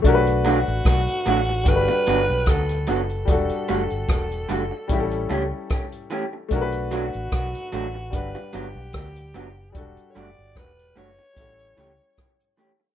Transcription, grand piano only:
X:1
M:4/4
L:1/8
Q:"Swing 16ths" 1/4=74
K:Bm
V:1 name="Grand piano"
[A,DF^AB]4 [G,DF=AB]4 | [G,DFA]4 [G,CEGA]4 | [A,DF^AB]4 [G,DBf]4 | [G,DFA]4 [G,CEA]4 |]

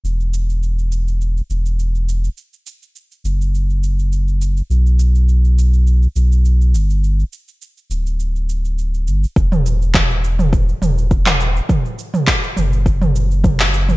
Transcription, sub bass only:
X:1
M:4/4
L:1/8
Q:"Swing 16ths" 1/4=103
K:G
V:1 name="Sub bass" clef=bass
E,,,4- E,,, E,,,3 | z3 F,,,4- F,,, | B,,,4- B,,, B,,,2 G,,,- | G,,, z2 D,,,4 G,,, |
E,,,4- E,,, E,,,3 | z3 F,,,4- F,,, |]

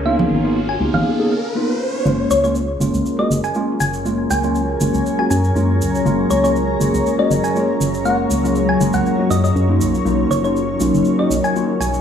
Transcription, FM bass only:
X:1
M:4/4
L:1/16
Q:"Swing 16ths" 1/4=120
K:F#
V:1 name="FM bass" clef=bass
C,,2 G,,,4 C,, G,,, z8 | F,,,2 C,,4 F,,, C,, z2 F,,, z3 F,,,2- | F,,,2 C,,4 F,,, C,, z2 F,,2 F,,2 C,,2 | F,,,2 C,,4 F,,, C,, z2 F,,, z3 F,,,2- |
F,,,2 C,,4 F,,, C,, z2 F,,2 F,,2 B,,,2 | B,,,2 F,,,4 B,,, F,,, z2 B,,, z3 B,,,2 |]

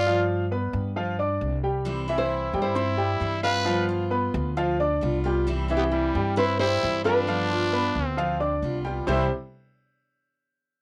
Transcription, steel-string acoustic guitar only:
X:1
M:4/4
L:1/8
Q:1/4=133
K:C
V:1 name="Steel-string acoustic guitar"
z8 | [C,E,G,CE] [E,G,CE]3 z2 [E,G,CE] [E,G,CE] | [G,B,F] [B,F]3 z2 [G,B,F] [B,F] | [C,E,G,CE] [E,G,CE]3 z2 [E,G,CE] [E,G,CE] |
[G,B,F] [B,F]3 z2 [G,B,F] [B,F] | [C,E,G,CE] z6 z |]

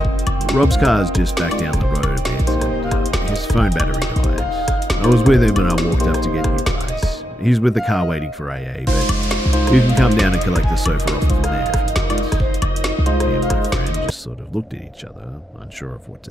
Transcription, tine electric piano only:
X:1
M:4/4
L:1/16
Q:"Swing 16ths" 1/4=136
K:Fm
V:1 name="Tine electric piano"
z6 [A,EFc] z6 [A,EF=d] z2 | z6 [B,EGc]4 [B,EGc] z4 z | z6 [B,EGc] z6 [B,EGc]2 [B,EGc]- | [B,EGc]6 [B,EGc]4 [B,EGc] z4 z |
z16 | [A,EFc]6 [A,EFc]4 [A,EFc] z4 z | z6 [A,EFc] z6 [A,EF=d] z2 | z6 [A,EFc]4 [A,EFc] z4 z |]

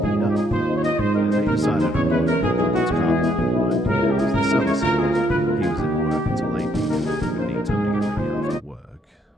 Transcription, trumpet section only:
X:1
M:6/8
L:1/16
Q:3/8=125
K:Ebmix
V:1 name="Trumpet section"
A3 G A2 c3 d e2 | c2 B2 c2 B2 A2 c2 | d2 =B2 _B2 ^G2 G2 _G2 | ^G8- G2 z2 |
B3 G A2 B3 c d2 | B2 A2 B2 =B2 _B2 A2 | G12- | G2 B2 A2 B2 c2 B2 |
A3 G A2 c3 d e2 |]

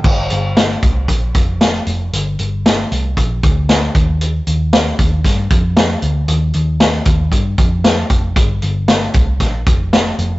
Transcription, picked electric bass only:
X:1
M:4/4
L:1/8
Q:1/4=115
K:Gm
V:1 name="Picked electric bass" clef=bass
G,,, G,,,2 C,, B,,, F,,,2 F,,, | G,,, G,,,2 C,, B,,, D,,2 E,,- | E,, E,,2 E,, G,, F,,2 D,, | E,, E,,2 E,, G,, F,,2 F,,, |
G,,, G,,,2 C,, B,,, F,,,2 F,,, |]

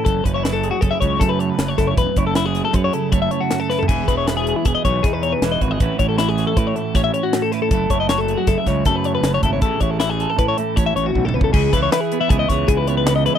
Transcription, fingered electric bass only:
X:1
M:5/4
L:1/16
Q:1/4=157
K:Alyd
V:1 name="Fingered electric bass" clef=bass
F,,,2 F,,,6 F,,, z C,,2 F,,4 F,,,2 F,,,2 | E,,, z F,,,6 F,,2 z2 F,,,2 z6 | E,,,2 E,,,6 E,,, z B,,,2 E,,4 E,,,2 G,,,2 | A,,, z A,,,6 A,,2 z2 A,,,2 z6 |
F,,,2 F,,,6 F,,, z C,,2 F,,4 F,,,2 G,,,2 | A,,, z A,,,6 A,,2 z2 A,,,2 A,,,2 B,,,2 C,,2 | C,,2 C,,2 z4 C,,2 C,,2 C,,8 |]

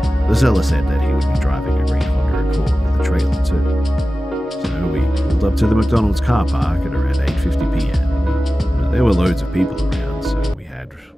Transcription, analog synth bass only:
X:1
M:4/4
L:1/16
Q:"Swing 16ths" 1/4=91
K:C#dor
V:1 name="Analog synth bass" clef=bass
C,,8 C,, z C,,4 G,,,2 | C,,8 z6 C,,2 | C,,8 E,, z C,,4 G,,,2 | C,,8 z3 G,,, z2 G,,,2 |]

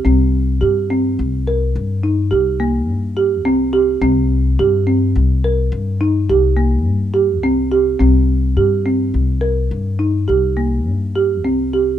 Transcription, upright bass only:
X:1
M:7/4
L:1/8
Q:1/4=106
K:Cm
V:1 name="Upright bass" clef=bass
C,,2 G,,2 C,,2 G,,2 C,,2 G,,2 C,,2 | C,,2 G,,2 C,,2 G,,2 C,,2 G,,2 C,,2 | C,,2 G,,2 C,,2 G,,2 C,,2 G,,2 C,,2 |]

